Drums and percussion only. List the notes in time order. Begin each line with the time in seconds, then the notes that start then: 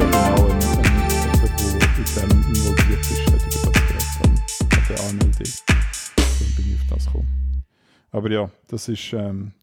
0.13 open hi-hat, shaker
0.25 closed hi-hat, shaker
0.37 kick, closed hi-hat, shaker
0.49 shaker
0.61 open hi-hat, shaker
0.73 kick, closed hi-hat, shaker
0.85 kick, clap, closed hi-hat, shaker
0.98 shaker
1.10 open hi-hat, shaker
1.22 closed hi-hat, shaker
1.34 kick, closed hi-hat, shaker
1.46 closed hi-hat, shaker
1.58 open hi-hat, shaker
1.70 closed hi-hat, shaker
1.82 kick, clap, closed hi-hat, shaker
1.95 shaker
2.06 open hi-hat, shaker
2.19 closed hi-hat, shaker
2.30 kick, closed hi-hat, shaker
2.42 shaker
2.55 open hi-hat, shaker
2.67 closed hi-hat, shaker
2.79 kick, clap, closed hi-hat, shaker
2.91 shaker
3.03 open hi-hat, shaker
3.15 closed hi-hat, shaker
3.27 kick, closed hi-hat, shaker
3.40 closed hi-hat, shaker
3.51 open hi-hat, shaker
3.64 kick, closed hi-hat, shaker
3.75 kick, clap, closed hi-hat, shaker
3.88 shaker
4.00 open hi-hat, shaker
4.12 closed hi-hat, shaker
4.24 kick, closed hi-hat
4.36 closed hi-hat
4.48 open hi-hat
4.61 kick, closed hi-hat
4.72 kick, clap, closed hi-hat
4.85 closed hi-hat
4.97 open hi-hat
5.09 closed hi-hat
5.21 kick, closed hi-hat
5.33 closed hi-hat
5.45 open hi-hat
5.57 closed hi-hat
5.69 kick, clap, closed hi-hat
5.82 closed hi-hat
5.94 open hi-hat
6.06 closed hi-hat
6.18 snare, crash